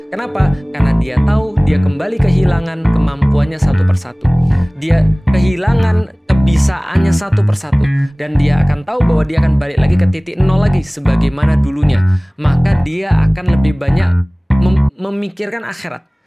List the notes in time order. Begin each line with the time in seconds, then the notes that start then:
0.40 F#1
0.80 A1
1.16 C#2
1.57 F#1
1.68 F#2
2.19 F1
2.45 F#1
2.85 A1
3.22 C#2
3.62 F#1
3.73 F#2
4.24 E1
4.50 F1
4.90 G#1
5.27 C2
5.67 F1
5.78 F2
6.30 C2
6.55 C#2
6.95 E2
7.32 G#2
7.72 C#2
7.83 C#3
8.35 F1
8.60 F#1
9.00 A1
9.37 C#2
9.77 F#1
9.88 F#2
10.40 F1
10.65 F#1
11.05 A1
11.42 C#2
11.82 F#1
11.93 F#2
12.45 E1
12.71 F1
13.11 G#1
13.48 C2
13.88 F1
13.99 F2
14.50 C2
14.76 C#2